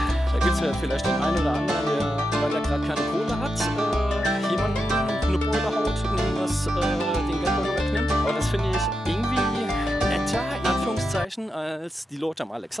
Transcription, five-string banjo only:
0.09 E4
0.27 G3
0.41 G4
0.59 E4
0.73 C4
0.91 E4
1.05 G3
1.22 G4
1.37 D4
1.54 A3
1.69 D4
1.86 G4
2.00 D4
2.18 G4
2.32 D4
2.50 A3
2.64 D4
2.83 A3
2.97 G4
3.14 D4
3.28 D4
3.46 D4
3.60 A3
3.78 G4
3.93 G3
4.11 C4
4.26 E4
4.43 G4
4.58 G3
4.76 E4
4.90 G4
5.09 E4
5.23 D4
5.54 D4
5.72 G4
5.87 D4
6.04 G4
6.19 D4
6.36 A3
6.50 D4
6.68 G4
6.82 G3
7.00 D4
7.14 G3
7.32 B3
7.47 G4
7.63 G3
7.78 D4
8.10 G4
8.27 A3
8.41 D4
8.59 A3
8.74 D4
8.92 D4
9.06 D4
9.23 G4
9.37 G3
9.55 D4
9.69 G3
9.87 B3
10.01 G4
10.19 G3
10.33 E4
10.51 G3
10.65 G4
10.83 G3
10.97 E4
11.15 G3

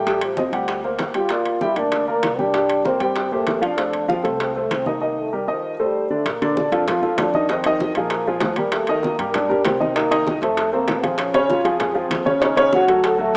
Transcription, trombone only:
Already playing: A3
0.24 F3
1.17 F4
1.63 E4
1.78 D4
2.09 A#3
2.41 D4
2.87 C4
3.02 C4
3.33 A3
3.64 D4
4.12 C4
4.41 C4
4.58 A3
4.72 C4
4.89 A#3
5.20 A3
5.35 G3
5.52 F3
5.82 G3
6.13 A3
6.29 A#3
6.59 D4
6.88 F4
7.20 D4
7.51 C4
7.96 A#3
8.28 F3
8.58 G3
8.73 A3
9.03 A#3
9.34 D4
9.65 C4
9.96 A#3
10.42 A3
10.73 A#3
11.03 C4
11.19 C#4
11.49 F4
11.80 G#4
11.95 C4
12.43 D#4
12.74 F#4
13.05 A4
13.21 A3

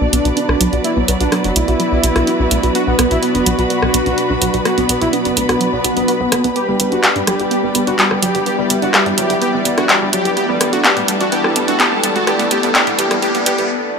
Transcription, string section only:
Already playing: E4 F#4 A4 B4 D5
0.17 B5
6.56 G4
6.87 D5
10.37 E4
10.51 A4
10.77 A5

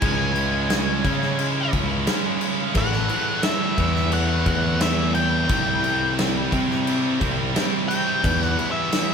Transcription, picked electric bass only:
0.02 C#2
1.04 C#3
1.73 C#2
2.74 A1
3.78 E2
4.46 E2
5.49 C2
6.53 C3
7.21 C2
8.24 E2

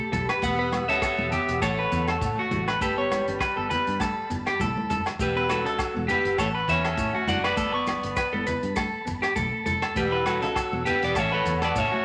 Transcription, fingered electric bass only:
0.13 B1
0.43 E1
0.89 C#2
1.19 E1
1.49 E1
1.62 A1
1.92 E2
2.21 A2
2.51 A1
2.81 G1
3.28 G1
3.58 G1
3.88 G2
4.31 G1
4.60 B1
4.90 F#1
5.19 E1
5.66 C#2
5.96 E1
6.25 G1
6.38 A1
6.68 E2
6.98 A2
7.28 F#1
7.57 G1
8.04 G1
8.34 G1
8.63 G2
9.07 G1
9.36 B1
9.67 F1
9.96 E1
10.43 C#2
10.73 E1
11.03 E1
11.16 A1
11.46 E2
11.75 A2

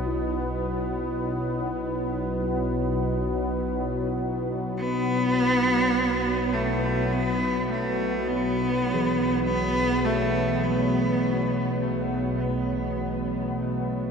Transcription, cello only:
4.78 B3
6.53 A3
7.12 B3
7.69 A3
8.28 B3
9.45 B3
10.05 A3
10.63 B3

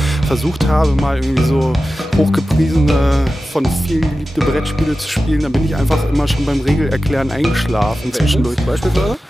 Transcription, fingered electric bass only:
Already playing: D2
0.61 C2
1.38 D#2
2.13 G2
2.51 D#2
2.75 D2
2.89 C2
3.65 F1
4.41 G1
5.17 A1
5.55 G1
5.79 A1
5.93 A1
6.69 G1
7.45 A#1
8.20 D2
8.59 A#1
8.82 A1
8.96 G1

